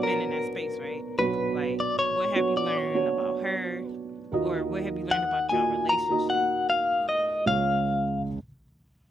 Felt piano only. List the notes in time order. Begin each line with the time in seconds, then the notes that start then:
Already playing: B1 B2 B3 D4 F#4 C#5 D5
1.18 B1 B2 B3 D4 F#4 C#5
2.35 B3 D4 F#4 C#5
2.94 B3 D4 F#4 C#5
4.32 D#2 D#3 A#3 F4 F#4 D#5
5.51 A#3 F4 F#4 D#5
6.09 A#3 D#4 F#4 D#5
7.46 C#2 C#3 G#3 C#4 F4 C#5